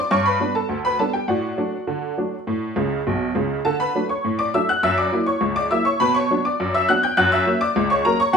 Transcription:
honky-tonk piano
Already playing: D6
0.00 D5
0.11 G2 C#5 C#6
0.26 B4 B5
0.40 G3 B3 D4
0.55 A4 A5
0.69 D2
0.85 B4 B5
0.99 G3 B3 D4 A4 A5
1.13 G4 G5
1.28 A2 F#4 D5 F#5
1.57 F#3 A3 D4
1.87 D3
2.18 F#3 A3 D4
2.47 A2
2.76 C#2 C#3
3.07 B1 B2
3.35 C#2 C#3
3.65 D3 A4 A5
3.80 B4 B5
3.95 F#3 A3 D4
4.09 C#5 C#6
4.25 A2
4.39 D5 D6
4.54 F#3 A3 D4 E5 E6
4.69 F#5 F#6
4.83 F#2 E5 E6
4.98 D5 D6
5.12 F#3 A#3 E4
5.26 C#5 C#6
5.41 C#2
5.56 D5 D6
5.71 F#3 A#3 E4 E5 E6
5.85 C#5 C#6
6.00 B2 B4 B5
6.15 C#5 C#6
6.30 F#3 B3 D4
6.45 D5 D6
6.60 F#2
6.75 E5 E6
6.89 F#3 B3 D4 F#5 F#6
7.03 G5 G6
7.17 F#2 F#5 F#6
7.32 E5 E6
7.46 F#3 A#3 C#4
7.61 D5 D6
7.76 C#2
7.90 C#5 C#6
8.05 F#3 A#3 C#4 A#4 A#5
8.20 C#5 C#6
8.33 B2 F#5

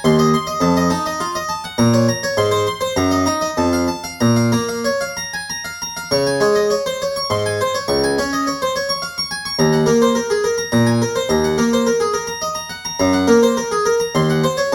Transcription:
harpsichord
0.04 D#2 C6
0.19 D#5
0.34 C6
0.47 D#5
0.61 F2 A5
0.77 D#5
0.90 D#4 A5
1.06 D#5
1.20 F4
1.35 D#5
1.49 A5
1.64 F#5
1.78 A#2 A#5
1.94 C#5
2.09 A#5
2.23 C#5
2.37 G#2 C6
2.51 C5
2.67 C6
2.81 C5
2.96 F#2 A#5
3.11 D#5
3.26 D#4 A#5
3.41 D#5
3.57 F2 A5
3.73 F5
3.88 A5
4.04 F5
4.21 A#2 A#5
4.36 F5
4.52 A#3 A#5
4.69 F5
4.84 C#5
5.01 F5
5.17 A#5
5.34 G#5
5.50 A#5
5.65 F5
5.82 A#5
5.97 F5
6.11 C#3 C#6
6.27 G#5
6.40 G#3 C#5
6.55 D#5
6.70 C#5
6.86 C5
7.02 C#5
7.16 C#6
7.30 G#2 C6
7.46 G#5
7.61 C5
7.74 C#5
7.88 C#2 C#6
8.04 G#5
8.18 C#4 C#5
8.33 D#5
8.47 C#5
8.62 C5
8.76 C#5
8.89 C#6
9.02 F5
9.18 C#6
9.31 G#5
9.45 C#6
9.59 D#2 A#5
9.73 F#5
9.86 A#3 A#4
10.02 C5
10.15 A#4
10.30 G#4
10.44 A#4
10.58 A#5
10.72 A#2 A#5
10.87 G#5
11.02 A#4
11.16 C5
11.29 D#2 A#5
11.44 F#5
11.58 A#3 A#4
11.73 C5
11.87 A#4
12.00 G#4
12.14 A#4
12.27 A#5
12.42 D#5
12.55 A#5
12.70 F#5
12.85 A#5
12.99 F#2 A#5
13.13 F#5
13.27 A#3 A#4
13.43 C5
13.57 A#4
13.71 G#4
13.86 A#4
14.00 A#5
14.15 D#2 C6
14.30 F#5
14.44 C5
14.57 C#5

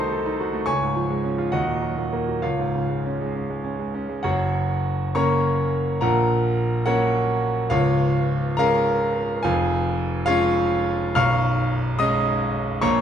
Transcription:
grand piano
Already playing: C2 C3 D#3 A3 F#4 A4 C5 D#5 A5 C6 D#6
0.00 D#4
0.12 A4
0.26 D#4
0.40 F#4
0.53 A3
0.66 C#2 C#5 G#5 C#6
0.81 G#2
0.96 F3
1.10 G#3
1.24 C#4
1.38 F4
1.52 D#2 F#4 D#5 F#5
1.68 A#2
1.82 F#3
1.98 A#2
2.13 A#3
2.28 F#3
2.42 C#2 F4 C#5 F5
2.59 G#2
2.75 C#3
2.89 G#3
3.06 C#4
3.21 G#3
3.35 C#4
3.50 G#3
3.64 C#4
3.79 G#3
3.94 C#4
4.09 G#3
4.23 F#1 F#2 F#4 C#5 F#5
5.15 C#3 A#3 C#4 C#5 A#5 C#6
6.01 A#1 A#2 A#4 F#5 A#5
6.86 F#3 A#3 C#4 F#4 C#5 F#5
7.70 C#1 C#2 F4 C#5 F5
8.57 G#3 C#4 A#4 F5 A#5
9.43 F1 F2 G#4 F5 G#5
10.26 G#3 C#4 F4 C#5 F5
11.15 B0 B1 F5 C#6 F6
11.99 G#3 C#4 D#5 D#6
12.82 A#1 A#2 C#5 A#5 C#6

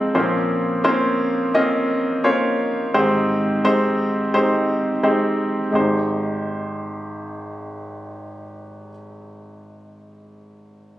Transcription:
grand piano
Already playing: F2 C3 G#3 C4 D#4 F4 G4 C5
0.15 A#2 F3 A#3 C4 C#4 F4 C5
0.84 A#3 C4 C#4 F4 C5
1.54 A#3 C4 C#4 F4 D#5
2.24 A#3 C#4 F4 C5 C#5
2.94 G#2 D#3 G#3 C4 D#4 G4 C5
3.65 G#3 C4 D#4 G4 C5
4.34 G#3 C4 D#4 G4 C5
5.03 G#3 C4 D#4 G4 C5
5.71 G#1 G#3 D#4 G4
5.75 C5

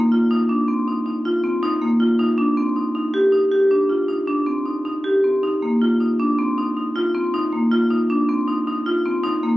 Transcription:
marimba
0.12 F4
0.31 D#4
0.49 D4
0.68 C4
0.88 D#4
1.06 D#4
1.25 F4
1.44 C4
1.63 D#4
1.82 A#3
2.00 F4
2.19 D#4
2.38 D4
2.57 C4
2.76 D#4
2.95 D#4
3.14 G4
3.32 D#4
3.52 G4
3.71 D4
3.89 F4
4.08 D#4
4.28 D4
4.46 C4
4.65 D#4
4.85 D#4
5.04 G4
5.24 C4
5.43 D#4
5.62 A#3
5.82 F4
6.00 D#4
6.20 D4
6.38 C4
6.58 D#4
6.77 D#4
6.96 F4
7.15 C4
7.34 D#4
7.53 A#3
7.72 F4
7.91 D#4
8.10 D4
8.29 C4
8.48 D#4
8.67 D#4
8.86 F4
9.05 C4
9.24 D#4
9.43 A#3

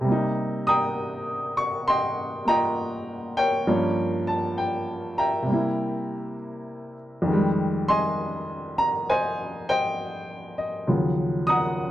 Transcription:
upright piano
0.01 C3 G3
0.08 A#3 D#4
0.67 G5 A#5 D#6
1.57 C#6
1.88 D#5 G5 C6
2.45 A#3 F4 D#5 G5 A#5
3.37 A#4 C#5 G5
3.67 G2 F3 A#3 C#4
4.27 A5
4.58 G5
5.18 E5 G5 A#5
5.42 C3 G3
5.50 A#3 E4
7.22 F2 D#3
7.29 G3 G#3
7.88 D#5 G#5 C6
8.78 A#5
9.10 C5 D#5 G#5
9.69 C5 D#5 G5
10.58 D#5
10.87 D#2 C#3 F3 F#3
11.47 F#5 A#5 D#6

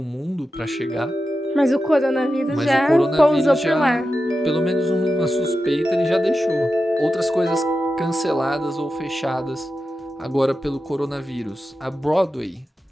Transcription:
vibraphone
0.53 E4
0.72 G4
0.90 D5
1.09 G4
1.27 D5
1.45 G4
1.63 D5
1.81 G4
2.00 D5
2.17 D4
2.36 D5
2.52 F#4
2.70 E5
2.88 D5
3.06 F#4
3.24 D5
3.41 E5
3.59 D5
3.76 B3
3.94 F#4
4.13 A4
4.30 D5
4.50 F#4
4.68 A4
4.88 F#4
5.07 D5
5.26 F#4
5.45 F4
5.64 A4
5.85 E5
6.05 A4
6.27 E5
6.50 A4
6.73 E5
6.97 A4
7.22 E5
7.46 E4 B4 G5 B5

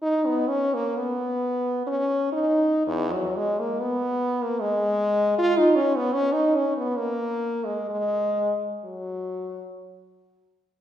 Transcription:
french horn
0.02 D#4
0.26 B3
0.49 C#4
0.74 A#3
0.97 B3
1.87 C#4
2.33 D#4
2.87 E2
3.13 F#3
3.36 G#3
3.60 A#3
3.80 B3
4.43 A#3
4.61 G#3
5.38 F4
5.58 D#4
5.76 C#4
5.96 B3
6.13 C#4
6.33 D#4
6.56 C#4
6.77 B3
6.98 A#3
7.65 G#3
7.90 G#3
8.84 F#3

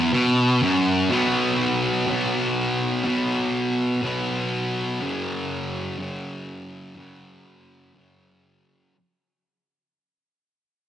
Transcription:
distorted electric guitar
Already playing: E2
0.13 B2
0.63 F#2
1.09 B2 F#3
1.14 B3
2.07 B2 F#3
2.11 B3
3.04 B2 F#3
3.08 B3
4.02 B2 F#3
4.06 B3
5.00 F#2 C#3 F#3
5.98 F#2 C#3
6.03 F#3
6.96 F#2 C#3
7.00 F#3
7.94 F#2 C#3
7.98 F#3

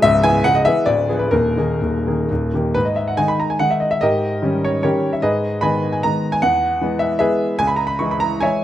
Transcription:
grand piano
0.02 C#1 C#2 E5
0.24 E3 B3 G#4 G#5
0.44 C#1 C#2 F#5
0.55 D#5
0.65 E3 B3 G#4 E5
0.86 D1 D2 D5
1.09 F3 B3 G#4
1.19 B4
1.31 D#1 D#2 A#4
1.57 D#3 A#3 G#4
1.82 D#1 D#2
2.07 D#3 A#3 G#4
2.31 D#1 D#2
2.54 D#3 A#3 G4
2.74 G#2 B4
2.85 D#5
2.96 E5
3.08 F#5
3.17 D#3 G#3 D#4 G#5
3.28 B5
3.40 A#5
3.50 G#5
3.59 D#3 G#3 D#4 F#5
3.71 E5
3.80 D#5
3.91 E5
4.01 G#2 G4 A#4 D#5
4.42 D#3 G3 C#4
4.64 C#5
4.83 D#3 G3 C#4 G4 A#4 C#5
5.13 E5
5.22 G#2 G#4 B4 D#5
5.61 D#3 G#3 B3 D#5 G#5 B5
5.92 G#5
6.03 D#3 G#3 B3 A#5
6.32 G#5
6.42 E2 F#5
6.81 E3 G#3 B3
6.99 E5
7.19 E3 G#3 B3 G#4 B4 E5
7.59 C#2 G#5
7.67 B5
7.76 A#5
7.87 B5
7.99 E3 G#3 E4 C#6
8.11 B5
8.20 A#5
8.41 E3 G#3 E4 C#5 E5 G#5

